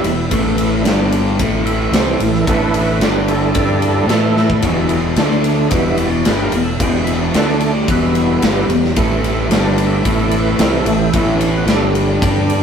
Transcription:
Already playing: tonewheel organ E4
0.04 fingered electric bass E1, overdriven electric guitar E2 B2, ride
0.30 fingered electric bass A1, overdriven electric guitar A2 E3 A3, tonewheel organ E3 A3 E4, kick, ride
0.58 ride
0.82 fingered electric bass G1, tonewheel organ D3 G3 D4, snare, ride
0.86 overdriven electric guitar G2 D3 G3
1.12 ride
1.39 fingered electric bass A1, overdriven electric guitar A2 E3 A3, kick, ride
1.65 tonewheel organ E3 A3 E4, ride
1.92 fingered electric bass C2, overdriven electric guitar C3 G3 C4, snare, ride
2.19 fingered electric bass A1, overdriven electric guitar A2 E3, ride
2.35 snare
2.43 overdriven electric guitar A2, tonewheel organ D4 A#4
2.47 fingered electric bass A1, overdriven electric guitar E3 A3, tonewheel organ B4, kick, ride
2.74 tonewheel organ D4 B4, ride
3.00 fingered electric bass G1, overdriven electric guitar G2 D3 G3, tonewheel organ D3 G3 D4, snare, ride
3.04 tonewheel organ B4
3.28 tonewheel organ E4 A4, ride
3.52 fingered electric bass G2, overdriven electric guitar D4, tonewheel organ E4 A4, kick, ride
3.56 overdriven electric guitar G3 G4
3.81 tonewheel organ E4 A4, ride
4.07 fingered electric bass A2, tonewheel organ E3 A3 E4 A4, overdriven electric guitar A3 E4 A4, snare, ride
4.37 snare
4.50 kick
4.62 fingered electric bass E1, overdriven electric guitar E2 B2 E3, tonewheel organ G3 B3 E4, kick, ride
4.89 ride
5.16 fingered electric bass D2, tonewheel organ D3 A3 D4, overdriven electric guitar D3 A3 D4, snare, ride
5.31 snare
5.44 ride
5.67 tonewheel organ E3 G3 D#5, ride
5.71 fingered electric bass E1, overdriven electric guitar E2 B2 E3, tonewheel organ B3 E5, kick
5.97 ride
6.06 tonewheel organ D5
6.25 fingered electric bass G1, overdriven electric guitar G2 D3 G3, tonewheel organ B4, snare, ride
6.44 tonewheel organ A#4
6.52 fingered electric bass E1, overdriven electric guitar E2 B2, ride
6.63 tonewheel organ A4
6.80 fingered electric bass E1, overdriven electric guitar E2 B2 E3, tonewheel organ G4, kick, ride
7.03 tonewheel organ E4, ride
7.21 tonewheel organ D4
7.34 fingered electric bass D2, overdriven electric guitar D3 A3 D4, tonewheel organ D3 A3 B3, snare, ride
7.38 tonewheel organ D4
7.49 snare
7.59 tonewheel organ A3, ride
7.74 tonewheel organ G3
7.88 fingered electric bass E1, overdriven electric guitar E2 B2 E3, tonewheel organ G3 B3 E4, kick, ride
8.15 ride
8.42 fingered electric bass G1, overdriven electric guitar G2 D3 G3, snare, ride
8.68 fingered electric bass E1, overdriven electric guitar E2 B2, ride
8.84 snare
8.96 fingered electric bass A1, overdriven electric guitar A2 E3 A3, tonewheel organ E3 A3 E4, kick, ride
9.24 ride
9.49 fingered electric bass G1, overdriven electric guitar G2 D3 G3, tonewheel organ D3 G3 D4, snare, ride
9.78 ride
9.86 tonewheel organ E5
10.04 fingered electric bass A1, overdriven electric guitar A2 E3 A3, tonewheel organ E3 A3 E4, kick, ride
10.23 tonewheel organ D5
10.31 ride
10.43 tonewheel organ B4
10.59 fingered electric bass C2, overdriven electric guitar C3 G3 C4, snare, ride
10.63 tonewheel organ A#4
10.79 tonewheel organ A4
10.85 fingered electric bass A1, overdriven electric guitar A2 E3, ride
10.95 tonewheel organ G4
11.13 fingered electric bass A1, overdriven electric guitar A2 E3 A3, tonewheel organ E3 A3 E4, kick, ride
11.36 tonewheel organ D4
11.41 ride
11.55 tonewheel organ B3
11.66 fingered electric bass G1, overdriven electric guitar G2 D3 G3, snare, ride
11.73 tonewheel organ D3 G3 A3 D4
11.92 tonewheel organ G3, ride
12.07 tonewheel organ G3
12.21 fingered electric bass G2, overdriven electric guitar G3 D4 G4, kick, ride
12.50 ride

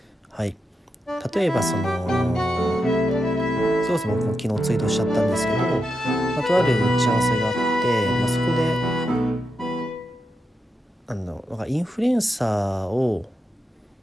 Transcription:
1.07 bandoneon D4 D5
1.33 bandoneon E4 E5
1.38 bandoneon F#5
1.47 bandoneon E4 E5
1.55 grand piano E2 E3 G3 B3 F#4
1.84 bandoneon G4 G5, violin G5
2.06 grand piano B1 B2 E3 G3 B3 F#4, violin G5
2.11 bandoneon G4 G5
2.35 bandoneon F#4 F#5, violin F#5
2.56 grand piano F#2 F#3 A3 C4 A4
2.80 grand piano C2 C3 F#3 A3 C4
2.84 bandoneon E4, grand piano A4, violin E5
2.90 bandoneon E5
3.10 bandoneon D4, violin D5
3.15 bandoneon D5
3.23 bandoneon E4 E5, violin E5
3.36 bandoneon E4 E5, violin E5
3.57 grand piano A1 A2 E3 A3 C#4 A4
4.07 grand piano E1 E2 E3 A3 C#4 A4
4.55 grand piano D2 D3 F#3 A3 D4 A4
4.79 grand piano A1 A2 F#3 A3 D4 A4
5.07 bandoneon D4 D5, violin D5
5.32 bandoneon E4 E5, violin E5
5.37 grand piano A1
5.43 grand piano A#1
5.51 grand piano B1
5.55 grand piano C2 C3 E3 B3 C4 A4, bandoneon C3 B3 C4 A4
5.82 bandoneon A4 A5, violin A5
6.05 grand piano C2 C3 E3 B3 C4 A4, bandoneon C3 B3 C4 A4
6.43 bandoneon B4 B5, violin B5
6.55 grand piano B1 B2 E3 G3 B3 G4, bandoneon B3 E4 G4
6.79 grand piano B1 B2 E3 G3 B3 G4, bandoneon B3 E4 G4
7.04 grand piano B1 B2 D#3 F#3 B3 F#4, bandoneon B3 D#4 F#4
7.54 grand piano E2 E3 G3 B3 F#4, bandoneon G3 E4 F#4
8.03 grand piano B1 B2 E3 G3 B3 F#4, bandoneon G3 E4 F#4
8.81 grand piano E2 E3 G3 B3 F#4, bandoneon G3 E4 F#4
9.07 grand piano B1 B2 D#3 A3 B3 F#4, bandoneon B3 D#4 A4
9.59 grand piano E2 G3 E4 F#4, bandoneon G3 E4 F#4 B5, violin B4

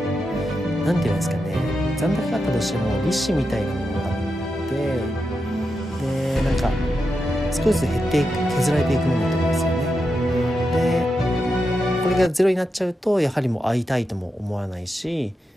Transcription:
Already playing: trombone section D3 B3, cello section B3, string section B3 D4 B4 D5, french horn section D4, violin section D5
0.04 double bass section G1, viola section B3 B4, violin section D5
0.18 double bass section G1, viola section B3 B4, french horn section E4, violin section D5 E5
0.33 double bass section G1, cello section G3, viola section B3 B4, french horn section D4, violin section D5
0.49 double bass section G1, viola section B3 B4, violin section D5
0.63 double bass section G1, cello section E3, viola section B3 B4, violin section D5
0.79 double bass section G1, viola section B3 B4, violin section D5
0.93 double bass section G1, viola section B3 B4, violin section D5
1.08 double bass section G1, viola section B3 B4, violin section D5
1.24 double bass section G1, viola section B3 B4, violin section D5
1.53 double bass section C2, trombone section C3 G3, cello section D#3, viola section C4 G4, string section C4 C5 G5, french horn section D#4, violin section C5 D#5
1.68 double bass section C2, viola section C4 G4, violin section C5
1.83 double bass section C2, viola section C4 G4, violin section C5
1.98 double bass section C2, viola section C4 G4, violin section C5
2.13 double bass section C2, cello section G3, viola section C4 G4, french horn section D4, violin section C5 D5
2.44 double bass section C2, cello section F#3, viola section C4 G4, violin section C5
2.59 double bass section C2, viola section C4 G4, violin section C5
2.74 double bass section C2, cello section G3, french horn section C4, viola section C4 G4, violin section C5
2.89 double bass section C2, viola section C4 G4, violin section C5
3.04 double bass section C2, viola section C4 G4, violin section C5
3.19 double bass section C2, viola section C4 G4, violin section C5
3.34 double bass section C2, cello section A3, french horn section C4, viola section C4 G4, violin section C5
3.49 double bass section C2, viola section C4 G4, violin section C5
3.65 double bass section C2, viola section C4 G4, violin section C5
3.80 french horn section D4, violin section D5
3.93 double bass section E2, trombone section B2, viola section G3 G4, cello section G3, french horn section E4, string section E4 B4, violin section B4 E5, cymbal swell
4.09 double bass section E2, viola section G3 G4, violin section B4
4.24 double bass section E2, viola section G3 G4, violin section B4
4.39 double bass section E2, viola section G3 G4, violin section B4
4.53 double bass section E2, viola section G3 G4, cello section G3, violin section B4
4.84 double bass section E2, viola section G3 G4, cello section A3, violin section B4
4.99 double bass section E2, viola section G3 G4, violin section B4
5.14 double bass section E2, viola section G3 G4, cello section B3, violin section B4
5.29 double bass section E2, viola section G3 G4, violin section B4
5.45 double bass section E2, viola section G3 G4, cello section A3, violin section B4
5.61 double bass section E2, viola section G3 G4, violin section B4
5.75 double bass section E2, cello section G3, viola section G3 G4, violin section B4
5.91 double bass section E2, viola section G3 G4, violin section B4
6.05 double bass section E2, cello section F#3, viola section G3 G4, violin section B4
6.35 timpani E2, double bass section E2, cello section B2, trombone section B2 E3, string section B3 E4 B4 E5, french horn section B3, violin section B4, flute section B4, concert bass drum, crash, impact
6.52 double bass section E2, violin section B4
6.67 double bass section E2, violin section B4
6.82 double bass section E2, violin section B4
6.95 double bass section E2, cello section D3, french horn section D4, violin section B4 D5, flute section D5
7.27 double bass section E2, violin section B4
7.42 double bass section E2, violin section B4
7.56 double bass section E2, cello section E3, viola section E4, french horn section E4, violin section B4 E5, flute section E5
7.73 double bass section E2, violin section B4
7.86 double bass section E2, cello section F#3, french horn section F#4, violin section B4 F#5, flute section F#5
8.03 double bass section E2, violin section B4
8.17 double bass section E2, viola section A4, violin section B4
8.32 double bass section E2, violin section B4
8.47 double bass section E2, viola section B4, violin section B4
8.76 double bass section E2, cello section E3, french horn section E4, viola section G4, violin section B4 E5, flute section E5
8.92 double bass section E2, violin section B4
9.07 double bass section E2, viola section A4, violin section B4
9.22 double bass section E2, violin section B4
9.37 double bass section E2, viola section B4, violin section B4
9.68 double bass section E2, violin section B4
9.82 double bass section E2, violin section B4
9.97 double bass section E2, cello section B2, french horn section B3, viola section A4, violin section B4, flute section B4
10.12 double bass section E2, violin section B4
10.27 double bass section E2, viola section G4, violin section B4
10.42 double bass section E2, violin section B4
10.58 double bass section E2, violin section B4, viola section B4
10.73 double bass section E2, violin section B4
10.88 double bass section E2, viola section A4, violin section B4
11.18 double bass section B1, timpani B2, trombone section D3 B3, cello section F#3, string section B3 D4 B4 F#5, french horn section F#4, viola section B4, violin section D5 F#5, flute section F#5
11.34 double bass section B1, violin section D5
11.49 double bass section B1, viola section B4, violin section D5
11.64 double bass section B1, violin section D5
11.79 double bass section B1, violin section D5, viola section D5
12.09 double bass section B1, viola section A4, violin section D5

